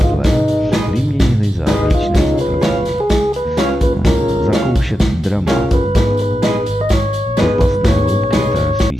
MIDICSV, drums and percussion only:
0, 0, Header, 1, 2, 480
1, 0, Start_track
1, 0, Tempo, 475059
1, 252, Time_signature, 4, 2, 24, 8
1, 8995, End_track
2, 0, Start_track
2, 0, Title_t, "Drums"
2, 1, Note_on_c, 9, 42, 65
2, 10, Note_on_c, 9, 36, 88
2, 20, Note_on_c, 9, 54, 51
2, 102, Note_off_c, 9, 42, 0
2, 111, Note_off_c, 9, 36, 0
2, 121, Note_off_c, 9, 54, 0
2, 136, Note_on_c, 9, 63, 72
2, 237, Note_off_c, 9, 63, 0
2, 242, Note_on_c, 9, 42, 78
2, 249, Note_on_c, 9, 36, 95
2, 249, Note_on_c, 9, 38, 91
2, 260, Note_on_c, 9, 54, 90
2, 343, Note_off_c, 9, 42, 0
2, 350, Note_off_c, 9, 36, 0
2, 350, Note_off_c, 9, 38, 0
2, 361, Note_off_c, 9, 54, 0
2, 484, Note_on_c, 9, 54, 48
2, 486, Note_on_c, 9, 42, 59
2, 498, Note_on_c, 9, 62, 43
2, 585, Note_off_c, 9, 54, 0
2, 587, Note_off_c, 9, 42, 0
2, 599, Note_off_c, 9, 62, 0
2, 732, Note_on_c, 9, 42, 79
2, 736, Note_on_c, 9, 38, 109
2, 736, Note_on_c, 9, 54, 83
2, 744, Note_on_c, 9, 63, 55
2, 833, Note_off_c, 9, 42, 0
2, 837, Note_off_c, 9, 38, 0
2, 837, Note_off_c, 9, 54, 0
2, 845, Note_off_c, 9, 63, 0
2, 966, Note_on_c, 9, 42, 67
2, 976, Note_on_c, 9, 62, 31
2, 982, Note_on_c, 9, 54, 50
2, 1067, Note_off_c, 9, 42, 0
2, 1077, Note_off_c, 9, 62, 0
2, 1083, Note_off_c, 9, 54, 0
2, 1093, Note_on_c, 9, 64, 64
2, 1194, Note_off_c, 9, 64, 0
2, 1209, Note_on_c, 9, 54, 76
2, 1210, Note_on_c, 9, 38, 99
2, 1213, Note_on_c, 9, 36, 86
2, 1216, Note_on_c, 9, 42, 89
2, 1216, Note_on_c, 9, 64, 66
2, 1310, Note_off_c, 9, 54, 0
2, 1311, Note_off_c, 9, 38, 0
2, 1314, Note_off_c, 9, 36, 0
2, 1317, Note_off_c, 9, 42, 0
2, 1317, Note_off_c, 9, 64, 0
2, 1446, Note_on_c, 9, 42, 72
2, 1458, Note_on_c, 9, 54, 50
2, 1547, Note_off_c, 9, 42, 0
2, 1559, Note_off_c, 9, 54, 0
2, 1683, Note_on_c, 9, 42, 83
2, 1686, Note_on_c, 9, 54, 82
2, 1688, Note_on_c, 9, 38, 94
2, 1691, Note_on_c, 9, 63, 60
2, 1784, Note_off_c, 9, 42, 0
2, 1787, Note_off_c, 9, 54, 0
2, 1789, Note_off_c, 9, 38, 0
2, 1792, Note_off_c, 9, 63, 0
2, 1921, Note_on_c, 9, 42, 61
2, 1929, Note_on_c, 9, 36, 90
2, 1941, Note_on_c, 9, 54, 50
2, 2022, Note_off_c, 9, 42, 0
2, 2030, Note_off_c, 9, 36, 0
2, 2042, Note_off_c, 9, 54, 0
2, 2047, Note_on_c, 9, 63, 72
2, 2148, Note_off_c, 9, 63, 0
2, 2168, Note_on_c, 9, 36, 96
2, 2168, Note_on_c, 9, 62, 46
2, 2172, Note_on_c, 9, 42, 80
2, 2172, Note_on_c, 9, 54, 86
2, 2179, Note_on_c, 9, 38, 93
2, 2269, Note_off_c, 9, 36, 0
2, 2269, Note_off_c, 9, 62, 0
2, 2273, Note_off_c, 9, 42, 0
2, 2274, Note_off_c, 9, 54, 0
2, 2280, Note_off_c, 9, 38, 0
2, 2400, Note_on_c, 9, 54, 52
2, 2413, Note_on_c, 9, 42, 62
2, 2417, Note_on_c, 9, 62, 42
2, 2501, Note_off_c, 9, 54, 0
2, 2514, Note_off_c, 9, 42, 0
2, 2518, Note_off_c, 9, 62, 0
2, 2651, Note_on_c, 9, 54, 88
2, 2652, Note_on_c, 9, 42, 76
2, 2657, Note_on_c, 9, 38, 105
2, 2670, Note_on_c, 9, 63, 56
2, 2752, Note_off_c, 9, 54, 0
2, 2753, Note_off_c, 9, 42, 0
2, 2758, Note_off_c, 9, 38, 0
2, 2771, Note_off_c, 9, 63, 0
2, 2884, Note_on_c, 9, 42, 67
2, 2896, Note_on_c, 9, 38, 36
2, 2898, Note_on_c, 9, 54, 51
2, 2907, Note_on_c, 9, 62, 33
2, 2985, Note_off_c, 9, 42, 0
2, 2997, Note_off_c, 9, 38, 0
2, 2999, Note_off_c, 9, 54, 0
2, 3008, Note_off_c, 9, 62, 0
2, 3014, Note_on_c, 9, 64, 67
2, 3115, Note_off_c, 9, 64, 0
2, 3127, Note_on_c, 9, 54, 75
2, 3132, Note_on_c, 9, 38, 104
2, 3135, Note_on_c, 9, 36, 77
2, 3139, Note_on_c, 9, 42, 90
2, 3228, Note_off_c, 9, 54, 0
2, 3233, Note_off_c, 9, 38, 0
2, 3236, Note_off_c, 9, 36, 0
2, 3240, Note_off_c, 9, 42, 0
2, 3365, Note_on_c, 9, 54, 50
2, 3373, Note_on_c, 9, 42, 71
2, 3466, Note_off_c, 9, 54, 0
2, 3474, Note_off_c, 9, 42, 0
2, 3610, Note_on_c, 9, 42, 84
2, 3613, Note_on_c, 9, 54, 86
2, 3614, Note_on_c, 9, 63, 59
2, 3615, Note_on_c, 9, 38, 88
2, 3711, Note_off_c, 9, 42, 0
2, 3714, Note_off_c, 9, 54, 0
2, 3715, Note_off_c, 9, 63, 0
2, 3716, Note_off_c, 9, 38, 0
2, 3848, Note_on_c, 9, 42, 68
2, 3851, Note_on_c, 9, 36, 90
2, 3860, Note_on_c, 9, 54, 51
2, 3949, Note_off_c, 9, 42, 0
2, 3952, Note_off_c, 9, 36, 0
2, 3961, Note_off_c, 9, 54, 0
2, 3979, Note_on_c, 9, 63, 70
2, 4080, Note_off_c, 9, 63, 0
2, 4090, Note_on_c, 9, 36, 99
2, 4091, Note_on_c, 9, 42, 86
2, 4096, Note_on_c, 9, 62, 46
2, 4097, Note_on_c, 9, 38, 94
2, 4101, Note_on_c, 9, 54, 86
2, 4191, Note_off_c, 9, 36, 0
2, 4192, Note_off_c, 9, 42, 0
2, 4197, Note_off_c, 9, 62, 0
2, 4199, Note_off_c, 9, 38, 0
2, 4202, Note_off_c, 9, 54, 0
2, 4327, Note_on_c, 9, 54, 55
2, 4336, Note_on_c, 9, 42, 60
2, 4338, Note_on_c, 9, 62, 44
2, 4428, Note_off_c, 9, 54, 0
2, 4437, Note_off_c, 9, 42, 0
2, 4439, Note_off_c, 9, 62, 0
2, 4574, Note_on_c, 9, 42, 81
2, 4575, Note_on_c, 9, 54, 85
2, 4577, Note_on_c, 9, 63, 64
2, 4579, Note_on_c, 9, 38, 97
2, 4675, Note_off_c, 9, 42, 0
2, 4676, Note_off_c, 9, 54, 0
2, 4678, Note_off_c, 9, 63, 0
2, 4680, Note_off_c, 9, 38, 0
2, 4804, Note_on_c, 9, 42, 63
2, 4806, Note_on_c, 9, 36, 86
2, 4816, Note_on_c, 9, 54, 56
2, 4818, Note_on_c, 9, 62, 29
2, 4905, Note_off_c, 9, 42, 0
2, 4907, Note_off_c, 9, 36, 0
2, 4917, Note_off_c, 9, 54, 0
2, 4919, Note_off_c, 9, 62, 0
2, 4941, Note_on_c, 9, 64, 69
2, 5042, Note_off_c, 9, 64, 0
2, 5048, Note_on_c, 9, 54, 76
2, 5051, Note_on_c, 9, 38, 105
2, 5057, Note_on_c, 9, 36, 74
2, 5058, Note_on_c, 9, 42, 88
2, 5063, Note_on_c, 9, 64, 64
2, 5149, Note_off_c, 9, 54, 0
2, 5153, Note_off_c, 9, 38, 0
2, 5158, Note_off_c, 9, 36, 0
2, 5159, Note_off_c, 9, 42, 0
2, 5164, Note_off_c, 9, 64, 0
2, 5289, Note_on_c, 9, 54, 49
2, 5293, Note_on_c, 9, 42, 74
2, 5390, Note_off_c, 9, 54, 0
2, 5394, Note_off_c, 9, 42, 0
2, 5531, Note_on_c, 9, 42, 81
2, 5532, Note_on_c, 9, 54, 82
2, 5533, Note_on_c, 9, 63, 61
2, 5536, Note_on_c, 9, 38, 89
2, 5632, Note_off_c, 9, 42, 0
2, 5633, Note_off_c, 9, 54, 0
2, 5634, Note_off_c, 9, 63, 0
2, 5637, Note_off_c, 9, 38, 0
2, 5767, Note_on_c, 9, 42, 68
2, 5771, Note_on_c, 9, 36, 96
2, 5776, Note_on_c, 9, 54, 49
2, 5868, Note_off_c, 9, 42, 0
2, 5872, Note_off_c, 9, 36, 0
2, 5877, Note_off_c, 9, 54, 0
2, 5897, Note_on_c, 9, 63, 67
2, 5998, Note_off_c, 9, 63, 0
2, 6012, Note_on_c, 9, 36, 94
2, 6013, Note_on_c, 9, 54, 76
2, 6017, Note_on_c, 9, 42, 87
2, 6017, Note_on_c, 9, 62, 47
2, 6024, Note_on_c, 9, 38, 96
2, 6113, Note_off_c, 9, 36, 0
2, 6114, Note_off_c, 9, 54, 0
2, 6118, Note_off_c, 9, 42, 0
2, 6118, Note_off_c, 9, 62, 0
2, 6125, Note_off_c, 9, 38, 0
2, 6237, Note_on_c, 9, 54, 50
2, 6255, Note_on_c, 9, 42, 62
2, 6256, Note_on_c, 9, 62, 42
2, 6338, Note_off_c, 9, 54, 0
2, 6356, Note_off_c, 9, 42, 0
2, 6357, Note_off_c, 9, 62, 0
2, 6492, Note_on_c, 9, 54, 86
2, 6493, Note_on_c, 9, 42, 86
2, 6498, Note_on_c, 9, 38, 106
2, 6508, Note_on_c, 9, 63, 57
2, 6593, Note_off_c, 9, 54, 0
2, 6594, Note_off_c, 9, 42, 0
2, 6599, Note_off_c, 9, 38, 0
2, 6609, Note_off_c, 9, 63, 0
2, 6731, Note_on_c, 9, 54, 57
2, 6732, Note_on_c, 9, 42, 71
2, 6748, Note_on_c, 9, 62, 31
2, 6832, Note_off_c, 9, 54, 0
2, 6833, Note_off_c, 9, 42, 0
2, 6850, Note_off_c, 9, 62, 0
2, 6873, Note_on_c, 9, 64, 65
2, 6963, Note_on_c, 9, 54, 80
2, 6974, Note_off_c, 9, 64, 0
2, 6975, Note_on_c, 9, 38, 99
2, 6977, Note_on_c, 9, 36, 86
2, 6981, Note_on_c, 9, 42, 93
2, 7064, Note_off_c, 9, 54, 0
2, 7076, Note_off_c, 9, 38, 0
2, 7078, Note_off_c, 9, 36, 0
2, 7082, Note_off_c, 9, 42, 0
2, 7203, Note_on_c, 9, 54, 52
2, 7213, Note_on_c, 9, 42, 69
2, 7304, Note_off_c, 9, 54, 0
2, 7314, Note_off_c, 9, 42, 0
2, 7444, Note_on_c, 9, 54, 73
2, 7448, Note_on_c, 9, 42, 88
2, 7453, Note_on_c, 9, 38, 92
2, 7467, Note_on_c, 9, 63, 63
2, 7545, Note_off_c, 9, 54, 0
2, 7549, Note_off_c, 9, 42, 0
2, 7554, Note_off_c, 9, 38, 0
2, 7568, Note_off_c, 9, 63, 0
2, 7684, Note_on_c, 9, 42, 63
2, 7689, Note_on_c, 9, 36, 89
2, 7691, Note_on_c, 9, 54, 48
2, 7785, Note_off_c, 9, 42, 0
2, 7790, Note_off_c, 9, 36, 0
2, 7792, Note_off_c, 9, 54, 0
2, 7824, Note_on_c, 9, 63, 70
2, 7925, Note_off_c, 9, 63, 0
2, 7926, Note_on_c, 9, 42, 88
2, 7928, Note_on_c, 9, 36, 106
2, 7932, Note_on_c, 9, 38, 101
2, 7935, Note_on_c, 9, 54, 81
2, 7938, Note_on_c, 9, 62, 42
2, 8027, Note_off_c, 9, 42, 0
2, 8029, Note_off_c, 9, 36, 0
2, 8033, Note_off_c, 9, 38, 0
2, 8036, Note_off_c, 9, 54, 0
2, 8039, Note_off_c, 9, 62, 0
2, 8157, Note_on_c, 9, 54, 51
2, 8169, Note_on_c, 9, 42, 64
2, 8182, Note_on_c, 9, 62, 39
2, 8258, Note_off_c, 9, 54, 0
2, 8270, Note_off_c, 9, 42, 0
2, 8283, Note_off_c, 9, 62, 0
2, 8413, Note_on_c, 9, 42, 80
2, 8414, Note_on_c, 9, 54, 86
2, 8418, Note_on_c, 9, 38, 115
2, 8433, Note_on_c, 9, 63, 66
2, 8514, Note_off_c, 9, 42, 0
2, 8515, Note_off_c, 9, 54, 0
2, 8519, Note_off_c, 9, 38, 0
2, 8534, Note_off_c, 9, 63, 0
2, 8645, Note_on_c, 9, 42, 71
2, 8650, Note_on_c, 9, 54, 53
2, 8657, Note_on_c, 9, 38, 37
2, 8665, Note_on_c, 9, 62, 33
2, 8746, Note_off_c, 9, 42, 0
2, 8751, Note_off_c, 9, 54, 0
2, 8758, Note_off_c, 9, 38, 0
2, 8766, Note_off_c, 9, 62, 0
2, 8776, Note_on_c, 9, 64, 68
2, 8877, Note_off_c, 9, 64, 0
2, 8880, Note_on_c, 9, 54, 75
2, 8892, Note_on_c, 9, 38, 102
2, 8895, Note_on_c, 9, 36, 78
2, 8898, Note_on_c, 9, 42, 84
2, 8903, Note_on_c, 9, 64, 65
2, 8981, Note_off_c, 9, 54, 0
2, 8993, Note_off_c, 9, 38, 0
2, 8995, Note_off_c, 9, 36, 0
2, 8995, Note_off_c, 9, 42, 0
2, 8995, Note_off_c, 9, 64, 0
2, 8995, End_track
0, 0, End_of_file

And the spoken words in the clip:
zlem, vyměnili za věčné zatracení. Zakoušet drama propastné hloubky tajemství